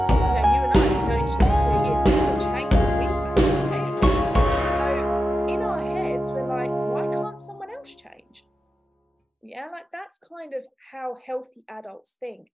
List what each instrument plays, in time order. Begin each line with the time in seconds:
Already playing: upright piano F#1 F#2 F#3 A#3 C#4 A#4 C#5, harmonium F#3 C#4 A#4, clean electric guitar F#5
0.09 upright bass C#2, steel-string acoustic guitar F#3 C#4 F#4 A#4, kick, floor tom
0.41 steel-string acoustic guitar C#4 F#4 A#4, clean electric guitar G#5
0.73 upright bass C2, steel-string acoustic guitar F#3 C#4 F#4 A#4, clean electric guitar A#5, kick, snare
1.06 steel-string acoustic guitar C#4 F#4 A#4, floor tom
1.39 upright piano C#2 C#3 F3 G#3 C#4 G#4 C#5, upright bass C#2, harmonium C#3 G#3 F4, steel-string acoustic guitar C#3 G#3 C#4 F4 G#4, clean electric guitar G#5, kick, floor tom
1.72 steel-string acoustic guitar C#4 F4 G#4, floor tom
2.05 upright bass C#2, steel-string acoustic guitar G#3 C#4 F4 G#4, kick, snare
2.38 steel-string acoustic guitar C#4 F4 G#4
2.71 upright bass G#1, steel-string acoustic guitar C#3 G#3 C#4 F4 G#4, kick, floor tom
3.05 steel-string acoustic guitar C#4 F4 G#4
3.36 upright bass C#3, steel-string acoustic guitar G#3 C#4 F4 G#4, kick, snare
3.70 steel-string acoustic guitar C#4 F4 G#4
3.97 steel-string acoustic guitar C#3, upright piano F3 C#4
4.02 upright piano C#2 G#4 C#5, upright bass C#2, harmonium C#3 G#3 F4, steel-string acoustic guitar G#3, clean electric guitar C#6, kick, snare
4.08 steel-string acoustic guitar C#4
4.12 steel-string acoustic guitar F4
4.17 steel-string acoustic guitar G#4
4.30 steel-string acoustic guitar C#3, upright piano F3
4.35 upright piano C#2 C#4 G#4 C#5, upright bass C#2, steel-string acoustic guitar G#3, clean electric guitar C#6, kick, crash
4.41 steel-string acoustic guitar C#4
4.46 steel-string acoustic guitar F4 G#4